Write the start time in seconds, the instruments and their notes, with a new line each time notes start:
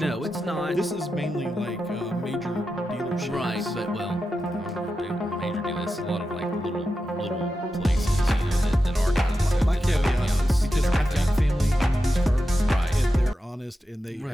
0.02 synth arpeggio sound F3
0.25 synth arpeggio sound G#3
0.35 synth arpeggio sound F3
0.47 synth arpeggio sound F3
0.57 synth arpeggio sound F3
0.69 synth arpeggio sound F4
0.79 synth arpeggio sound F3
0.91 synth arpeggio sound G#3
1.01 synth arpeggio sound F4
1.13 synth arpeggio sound F3
1.23 synth arpeggio sound G#3
1.35 synth arpeggio sound F4
1.45 synth arpeggio sound F3
1.57 synth arpeggio sound G#3
1.67 synth arpeggio sound F4
1.79 synth arpeggio sound F3
1.89 synth arpeggio sound G#3
2.01 synth arpeggio sound F4
2.11 synth arpeggio sound F3
2.23 synth arpeggio sound G#3
2.34 synth arpeggio sound F4
2.45 synth arpeggio sound F3
2.56 synth arpeggio sound G#3
2.67 synth arpeggio sound F4
2.78 synth arpeggio sound F3
2.89 synth arpeggio sound G#3
3.00 synth arpeggio sound F4
3.11 synth arpeggio sound F3
3.22 synth arpeggio sound G#3
3.33 synth arpeggio sound F4
3.44 synth arpeggio sound F3
3.55 synth arpeggio sound G#3
3.66 synth arpeggio sound F4
3.77 synth arpeggio sound F3
3.88 synth arpeggio sound G#3
4.00 synth arpeggio sound F4
4.10 synth arpeggio sound F3
4.22 synth arpeggio sound G#3
4.32 synth arpeggio sound F4
4.44 synth arpeggio sound F3
4.54 synth arpeggio sound G#3
4.66 synth arpeggio sound F4
4.76 synth arpeggio sound F3
4.88 synth arpeggio sound G#3
4.98 synth arpeggio sound F4
5.10 synth arpeggio sound F3
5.20 synth arpeggio sound G#3
5.32 synth arpeggio sound F4
5.42 synth arpeggio sound F3
5.54 synth arpeggio sound G#3
5.64 synth arpeggio sound F4
5.76 synth arpeggio sound F3
5.86 synth arpeggio sound G#3
5.98 synth arpeggio sound F4
6.09 synth arpeggio sound F3
6.20 synth arpeggio sound G#3
6.31 synth arpeggio sound F4
6.42 synth arpeggio sound F3
6.53 synth arpeggio sound G#3
6.64 synth arpeggio sound F4
6.75 synth arpeggio sound F3
6.86 synth arpeggio sound G#3
6.97 synth arpeggio sound F4, swell
7.08 synth arpeggio sound F3
7.19 synth arpeggio sound F3
7.30 synth arpeggio sound F#3
7.41 synth arpeggio sound F3
7.63 synth arpeggio sound F#3
7.75 synth arpeggio sound F3
7.85 synth arpeggio sound F3, kick, closed hi-hat, crash, impact
7.97 sub bass F1, synth arpeggio sound G#3, closed hi-hat
8.07 sub bass F1, synth arpeggio sound F4, mid tom, open hi-hat, ride
8.19 sub bass F1, synth arpeggio sound F3, closed hi-hat
8.29 synth arpeggio sound G#3, kick, clap, closed hi-hat
8.41 sub bass F1, synth arpeggio sound F4, closed hi-hat, mid tom
8.51 sub bass F1, synth arpeggio sound F3, open hi-hat, ride
8.63 sub bass F1, synth arpeggio sound G#3, closed hi-hat
8.73 synth arpeggio sound F4, kick, closed hi-hat, mid tom
8.85 sub bass F1, synth arpeggio sound F3, closed hi-hat
8.95 sub bass F1, synth arpeggio sound G#3, open hi-hat, ride
9.07 sub bass F1, synth arpeggio sound F4, closed hi-hat
9.17 synth arpeggio sound F3, kick, clap, closed hi-hat
9.29 sub bass F1, synth arpeggio sound G#3, closed hi-hat
9.34 closed hi-hat
9.39 sub bass F1, synth arpeggio sound F4, mid tom, open hi-hat, ride
9.51 sub bass F1, synth arpeggio sound F3, closed hi-hat
9.61 synth arpeggio sound G#3, kick, closed hi-hat
9.73 sub bass F1, synth arpeggio sound F4, closed hi-hat
9.84 sub bass F1, synth arpeggio sound F3, mid tom, open hi-hat, ride
9.95 sub bass F1, synth arpeggio sound G#3, closed hi-hat
10.06 synth arpeggio sound F4, kick, clap, closed hi-hat
10.17 sub bass F1, synth arpeggio sound F3, closed hi-hat, mid tom
10.28 sub bass F1, synth arpeggio sound G#3, open hi-hat, ride
10.39 sub bass F1, synth arpeggio sound F4, closed hi-hat
10.50 synth arpeggio sound F3, kick, closed hi-hat, mid tom
10.61 sub bass F1, synth arpeggio sound G#3, closed hi-hat
10.72 sub bass F1, synth arpeggio sound F4, open hi-hat, ride
10.83 sub bass F1, synth arpeggio sound F3, closed hi-hat
10.94 synth arpeggio sound G#3, kick, clap, closed hi-hat
11.05 sub bass F1, synth arpeggio sound F4, closed hi-hat
11.11 closed hi-hat
11.16 sub bass F1, synth arpeggio sound F3, mid tom, open hi-hat, ride
11.27 sub bass F1, synth arpeggio sound G#3, closed hi-hat
11.38 synth arpeggio sound F4, kick, closed hi-hat
11.50 sub bass F1, synth arpeggio sound F3, closed hi-hat
11.60 sub bass F1, synth arpeggio sound G#3, mid tom, open hi-hat, ride
11.72 sub bass F1, synth arpeggio sound F4, closed hi-hat
11.82 synth arpeggio sound F3, kick, clap, closed hi-hat
11.94 sub bass F1, synth arpeggio sound G#3, closed hi-hat, mid tom
12.04 sub bass F1, synth arpeggio sound F4, open hi-hat, ride
12.16 sub bass F1, synth arpeggio sound F3, closed hi-hat
12.26 synth arpeggio sound G#3, kick, closed hi-hat, mid tom
12.38 sub bass F1, synth arpeggio sound F4, closed hi-hat
12.48 sub bass F1, synth arpeggio sound F3, open hi-hat, ride
12.60 sub bass F1, synth arpeggio sound G#3, closed hi-hat
12.70 synth arpeggio sound F4, kick, clap, closed hi-hat
12.82 sub bass F1, synth arpeggio sound F3, closed hi-hat
12.87 closed hi-hat
12.92 sub bass F1, synth arpeggio sound G#3, mid tom, open hi-hat, ride
13.04 sub bass F1, synth arpeggio sound F4, closed hi-hat
13.14 synth arpeggio sound F3, kick, closed hi-hat
13.26 sub bass F1, synth arpeggio sound G#3, closed hi-hat